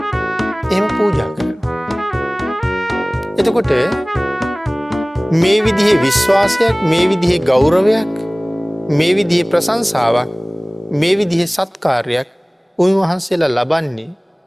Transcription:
0.01 0.12 G#4 medium
0.12 0.30 A1 medium
0.12 0.55 F#4 medium
0.12 cajon bass medium
0.39 0.50 A3 medium
0.39 0.50 C#4 soft
0.39 0.51 E4 medium
0.39 cajon slap medium
0.53 0.63 E4 medium
0.63 0.80 B1 medium
0.63 1.36 D#4 medium
0.63 cajon bass medium
0.89 1.00 F#3 medium
0.89 1.00 B3 medium
0.89 1.01 D#4 medium
0.89 cajon slap medium
1.13 1.30 D#2 loud
1.13 cajon bass medium
1.38 1.49 F#3 medium
1.38 1.49 B3 medium
1.38 1.50 D#4 medium
1.38 cajon slap medium
1.63 1.80 E2 medium
1.63 1.97 B3 medium
1.63 cajon bass medium
1.88 1.99 G#3 medium
1.88 1.99 B3 medium
1.88 2.00 E4 medium
1.88 cajon slap medium
1.98 2.12 G#4 medium
2.11 2.30 C#2 medium
2.11 2.49 F#4 medium
2.11 cajon bass medium
2.39 2.50 G#3 medium
2.39 2.51 B3 medium
2.39 2.51 E4 medium
2.39 cajon slap medium
2.48 2.61 G#4 medium
2.60 2.80 F#2 medium
2.60 3.39 A#4 loud
2.60 cajon bass medium
2.89 3.10 F#1 medium
2.89 3.00 A#3 medium
2.89 3.01 C#4 soft
2.89 3.01 F#4 medium
2.89 cajon slap medium
3.13 3.37 G#1 medium
3.13 cajon bass medium
3.39 3.62 A#1 medium
3.39 3.50 A#3 medium
3.39 3.50 C#4 medium
3.39 3.51 F#4 medium
3.39 cajon slap medium
3.64 3.82 B1 medium
3.64 4.00 C#4 medium
3.64 cajon bass medium
3.91 4.01 B3 medium
3.91 4.02 D4 medium
3.91 4.02 F#4 medium
3.91 cajon slap medium
4.06 4.18 G#4 medium
4.15 4.33 C#2 loud
4.15 4.57 F#4 medium
4.15 cajon bass medium
4.40 4.51 B3 medium
4.40 4.52 D4 soft
4.40 4.52 F#4 medium
4.40 cajon slap medium
4.56 4.68 E4 medium
4.65 4.82 D2 medium
4.65 5.41 D4 medium
4.65 cajon bass medium
4.90 5.01 A3 medium
4.90 5.02 D4 medium
4.90 5.02 F4 medium
4.90 cajon slap medium
5.15 5.32 B1 loud
5.15 cajon bass medium
5.40 5.51 A3 medium
5.40 5.51 D4 medium
5.40 5.52 F4 medium
5.40 cajon slap medium
5.60 5.67 F#4 medium
5.65 5.82 E2 medium
5.65 6.05 E4 loud
5.65 cajon bass medium
5.90 6.01 G#3 medium
5.90 6.02 B3 medium
5.90 6.02 E4 medium
5.90 cajon slap medium
6.03 6.72 B4 loud
6.15 6.33 B1 loud
6.15 cajon bass medium
6.41 6.53 G#3 medium
6.41 6.54 B3 medium
6.41 6.54 E4 medium
6.41 cajon slap medium
6.68 6.88 A1 medium
6.68 7.28 A4 medium
6.68 cajon bass medium
6.97 7.10 A3 soft
6.97 7.11 C#4 medium
6.97 7.11 E4 medium
6.97 cajon slap medium
7.26 7.49 E2 medium
7.26 cajon bass medium
7.26 cajon slap soft
7.42 cajon slap soft
7.56 11.61 A3 soft
7.61 11.49 A1 medium
7.61 11.66 C#4 medium
7.61 11.69 E4 medium
7.61 cajon bass medium

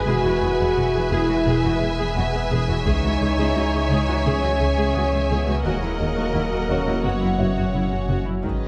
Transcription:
0.00 2.85 G#3 medium
0.00 0.72 D#4 soft
0.00 1.42 G#4 soft
0.00 2.84 G#4 medium
0.00 2.81 B4 medium
0.00 2.85 B4 medium
0.00 1.42 G#5 soft
0.00 2.82 G#5 medium
0.00 0.72 D#6 soft
0.06 0.13 E1 medium
0.06 2.87 E1 medium
0.06 0.14 E2 medium
0.06 5.65 E3 medium
0.06 1.09 F#4 loud
0.06 0.23 G#4 medium
0.06 5.61 E5 medium
0.24 0.32 E2 soft
0.24 0.31 F#4 medium
0.41 0.48 E1 soft
0.41 0.49 E2 medium
0.41 0.48 G#4 soft
0.59 0.66 E2 medium
0.59 0.75 G#4 medium
0.76 0.83 E1 soft
0.76 0.84 E2 soft
0.76 0.83 F#4 soft
0.94 1.02 E2 medium
0.94 1.01 G#4 soft
1.11 1.19 E1 medium
1.11 1.19 E2 medium
1.11 2.16 E4 medium
1.11 1.27 G#4 medium
1.29 1.36 E2 medium
1.29 1.36 F#4 soft
1.46 1.53 E1 medium
1.46 1.53 E2 medium
1.46 1.62 G#4 medium
1.64 1.71 E2 soft
1.64 1.71 F#4 soft
1.81 1.88 E1 soft
1.81 1.88 E2 soft
1.81 1.88 G#4 soft
1.98 2.06 E2 medium
1.98 2.15 G#4 medium
2.16 2.23 E1 soft
2.16 2.23 E2 soft
2.16 2.23 F#4 medium
2.16 4.21 F#5 medium
2.34 2.41 E2 soft
2.34 2.41 G#4 medium
2.50 2.57 E1 medium
2.50 2.58 E2 medium
2.50 2.67 G#4 medium
2.68 2.75 E2 soft
2.68 2.75 F#4 soft
2.85 2.92 C#2 medium
2.85 5.66 C#2 medium
2.85 2.93 C#2 medium
2.85 5.61 G#3 medium
2.85 4.21 D#4 loud
2.85 3.01 G#4 medium
2.85 5.61 G#4 medium
2.85 5.60 C#5 medium
2.85 5.65 C#5 medium
2.85 5.60 G#5 medium
2.85 taiko medium
3.03 3.10 C#2 soft
3.03 3.10 F#4 soft
3.20 3.27 C#2 soft
3.20 3.28 C#2 soft
3.20 3.27 G#4 soft
3.38 3.45 C#2 medium
3.38 3.54 G#4 medium
3.55 3.62 C#2 soft
3.55 3.63 C#2 soft
3.55 3.62 F#4 soft
3.73 3.80 C#2 soft
3.73 3.80 G#4 soft
3.90 3.97 C#2 medium
3.90 3.98 C#2 medium
3.90 4.06 G#4 medium
4.08 4.15 C#2 soft
4.08 4.15 F#4 soft
4.24 4.32 C#2 medium
4.24 5.29 C#4 medium
4.24 4.41 G#4 medium
4.43 4.50 C#2 soft
4.43 4.50 F#4 soft
4.60 4.67 C#2 soft
4.60 4.67 G#4 soft
4.77 4.84 C#2 medium
4.77 4.94 G#4 medium
4.94 5.01 C#2 soft
4.94 5.02 C#2 soft
4.94 5.02 F#4 soft
4.94 7.00 D#6 soft
5.12 5.19 C#2 soft
5.12 5.20 G#4 soft
5.29 5.36 C#2 medium
5.29 5.37 C#2 medium
5.29 5.64 B3 medium
5.29 5.46 G#4 medium
5.47 5.54 C#2 soft
5.47 5.54 F#4 soft
5.64 7.06 D#1 medium
5.64 5.71 D#2 medium
5.64 8.44 F#3 medium
5.64 7.04 A#3 medium
5.64 5.81 F#4 medium
5.64 8.44 F#4 medium
5.64 7.01 A#4 soft
5.64 7.04 D#5 medium
5.64 7.02 D#5 soft
5.64 8.20 F#5 soft
5.82 5.89 D#2 soft
5.82 5.89 E4 soft
5.98 6.06 D#2 soft
5.98 6.06 F#4 soft
6.16 6.23 D#2 medium
6.16 6.33 F#4 medium
6.34 6.41 D#2 soft
6.34 6.41 E4 soft
6.51 6.58 D#2 soft
6.51 6.59 F#4 soft
6.69 6.76 D#2 soft
6.69 8.40 C#4 soft
6.69 6.85 F#4 soft
6.69 8.40 C#5 soft
6.86 6.93 D#2 soft
6.86 6.94 E4 soft
7.03 7.11 F#1 soft
7.03 8.44 F#1 medium
7.03 7.11 F#2 medium
7.03 7.74 B3 medium
7.03 8.43 C#4 medium
7.03 7.20 F#4 soft
7.03 8.43 C#5 medium
7.03 8.21 C#5 soft
7.21 7.28 F#2 soft
7.21 7.28 E4 soft
7.38 7.46 F#1 soft
7.38 7.46 F#2 soft
7.38 8.39 E4 soft
7.38 7.46 F#4 soft
7.38 8.39 E5 soft
7.56 7.63 F#2 soft
7.56 7.72 F#4 soft
7.74 7.81 F#1 soft
7.74 7.81 F#2 soft
7.74 7.81 E4 soft
7.91 7.98 F#2 soft
7.91 7.99 F#4 soft
8.09 8.16 F#1 medium
8.09 8.16 F#2 soft
8.09 8.25 F#4 soft
8.26 8.33 F#2 soft
8.26 8.33 E4 soft
8.43 8.67 G#1 medium
8.43 8.50 G#2 soft
8.43 8.67 D#3 soft
8.43 8.60 D#3 soft
8.43 8.67 G#3 medium
8.43 8.67 G#4 soft
8.43 8.67 G#4 medium
8.43 8.67 B4 soft
8.43 8.67 B4 medium
8.43 8.67 D#5 soft
8.43 taiko soft

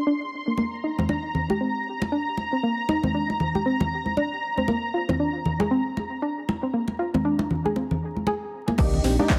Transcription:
0.00 0.59 C6 medium
0.07 0.13 D4 loud
0.47 0.54 A#3 medium
0.57 0.67 A#3 medium
0.57 8.80 A#5 medium
0.57 muted conga soft
0.84 0.93 D#4 medium
0.99 1.01 C4 medium
0.99 high conga medium
0.99 low conga medium
1.09 1.19 D4 medium
1.09 muted conga medium
1.35 low conga medium
1.50 1.53 G4 medium
1.50 muted conga soft
1.50 high conga medium
1.61 1.70 C4 medium
2.02 muted conga medium
2.12 2.16 D4 loud
2.37 muted conga soft
2.53 2.55 C4 medium
2.63 2.73 A#3 medium
2.89 2.98 D#4 medium
2.89 muted conga medium
3.04 3.07 C4 medium
3.04 high conga medium
3.04 low conga medium
3.14 3.24 D4 medium
3.30 muted conga soft
3.40 low conga medium
3.55 3.58 G4 medium
3.55 high conga medium
3.66 3.75 C4 medium
3.80 muted conga medium
3.80 low conga medium
4.06 high conga medium
4.17 4.21 D4 medium
4.17 muted conga soft
4.57 4.60 C4 medium
4.57 high conga medium
4.68 4.78 A#3 medium
4.68 muted conga medium
4.94 5.03 F4 medium
5.09 5.12 C4 medium
5.09 muted conga soft
5.09 high conga medium
5.09 low conga medium
5.20 5.29 D4 medium
5.45 low conga medium
5.60 5.63 G#4 medium
5.60 muted conga medium
5.60 high conga medium
5.71 5.80 C4 medium
5.97 muted conga medium
6.22 6.26 D4 medium
6.49 muted conga medium
6.63 6.66 C4 medium
6.73 6.83 A#3 medium
6.88 muted conga soft
6.99 7.08 F4 medium
7.14 7.17 C4 medium
7.14 high conga medium
7.14 low conga medium
7.25 7.34 D4 medium
7.39 muted conga medium
7.50 low conga medium
7.65 7.68 G#4 medium
7.65 high conga medium
7.76 7.85 C4 medium
7.76 muted conga soft
7.91 low conga medium
8.16 high conga soft
8.27 8.31 G#4 loud
8.27 muted conga medium
8.68 8.72 A#3 medium
8.68 muted conga medium
8.68 high conga medium
8.78 9.00 C2 loud
8.78 9.16 A#3 medium
8.78 8.82 A#3 loud
8.78 9.16 D4 medium
8.78 9.16 D#4 medium
8.78 9.16 G4 loud
8.78 kick loud
8.78 closed hi-hat medium
8.78 crash loud
8.78 muted conga medium
8.94 low conga loud
9.04 9.17 A#1 loud
9.04 9.08 C4 medium
9.04 snare soft
9.04 closed hi-hat medium
9.04 open hi-hat loud
9.19 9.35 A#3 medium
9.19 9.35 D4 medium
9.19 9.22 D4 loud
9.19 9.35 D#4 medium
9.19 9.35 G4 medium
9.19 high conga medium
9.30 kick loud
9.30 snare loud
9.30 clap loud
9.30 closed hi-hat medium
9.30 muted conga medium

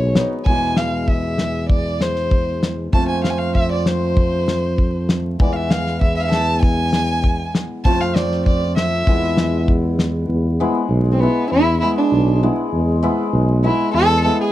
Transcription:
0.00 0.21 B1 medium
0.00 0.16 C#5 medium
0.15 0.51 F#3 medium
0.15 0.31 B3 medium
0.15 0.32 D#4 medium
0.15 snare medium
0.46 2.89 E2 medium
0.46 2.98 B2 soft
0.46 2.98 E3 medium
0.46 2.98 G#3 medium
0.46 0.79 G#5 medium
0.46 kick medium
0.77 1.11 F5 medium
0.77 snare medium
1.08 1.69 E5 medium
1.08 kick soft
1.38 snare medium
1.69 2.03 D5 medium
1.69 kick medium
2.01 2.62 C5 medium
2.01 snare medium
2.16 snare soft
2.31 kick medium
2.63 snare medium
2.93 5.35 F2 medium
2.93 5.46 A3 medium
2.93 5.46 C4 medium
2.93 5.47 F4 medium
2.93 3.08 A5 medium
2.93 kick medium
3.09 3.23 G#5 medium
3.24 3.32 F5 medium
3.24 snare medium
3.30 3.40 G#5 medium
3.39 3.55 F5 medium
3.55 3.69 E5 medium
3.55 kick soft
3.72 3.88 D5 medium
3.86 5.09 C5 medium
3.86 snare medium
4.17 kick medium
4.48 snare medium
4.78 kick medium
5.09 snare medium
5.40 7.68 E2 medium
5.40 7.90 E3 medium
5.40 7.90 G#3 medium
5.40 7.91 B3 medium
5.40 5.54 D5 medium
5.40 kick medium
5.53 5.72 E5 medium
5.53 5.58 F5 soft
5.70 6.01 F5 medium
5.70 snare medium
5.86 snare soft
6.01 6.16 E5 medium
6.01 kick medium
6.17 6.21 E5 medium
6.17 6.26 F5 medium
6.25 6.33 E5 medium
6.32 6.61 A5 medium
6.32 snare medium
6.62 7.50 G#5 medium
6.62 kick medium
6.93 snare medium
7.24 kick medium
7.55 snare medium
7.85 9.05 F2 medium
7.85 9.14 A3 medium
7.85 9.14 C4 medium
7.85 9.15 F4 medium
7.85 8.02 A5 medium
7.85 kick medium
8.01 8.17 F5 medium
8.16 8.46 D5 medium
8.16 snare medium
8.32 snare soft
8.46 8.75 D5 medium
8.46 kick medium
8.76 9.64 E5 medium
8.76 snare medium
9.07 10.27 E2 medium
9.07 10.34 G#3 medium
9.07 10.60 B3 medium
9.07 10.61 E4 medium
9.07 kick medium
9.37 snare medium
9.68 kick medium
9.99 snare medium
10.28 10.65 E2 medium
10.60 11.21 G#3 medium
10.60 10.75 B3 medium
10.60 10.76 E4 medium
10.89 11.26 B1 loud
11.12 11.22 C4 medium
11.20 11.81 G#3 soft
11.20 11.50 B3 medium
11.20 11.37 B3 medium
11.20 11.37 E4 medium
11.50 11.88 E2 medium
11.50 11.79 E4 loud
11.80 12.42 G#3 medium
11.80 11.97 B3 medium
11.80 11.95 E4 medium
11.80 11.97 E4 medium
11.98 12.40 D4 medium
12.12 12.48 B1 loud
12.43 13.01 G#3 medium
12.43 12.58 B3 medium
12.43 12.58 E4 medium
12.72 13.09 E2 medium
13.03 13.63 G#3 medium
13.03 13.19 B3 medium
13.03 13.18 E4 medium
13.33 13.70 B1 loud
13.64 14.24 G#3 medium
13.64 13.79 B3 medium
13.64 13.92 E4 medium
13.64 13.79 E4 medium
13.93 14.30 E2 medium
13.93 14.22 A4 loud
14.25 14.52 G#3 medium
14.25 14.40 B3 medium
14.25 14.40 E4 medium
14.25 14.39 A4 medium
14.41 14.52 G#4 medium

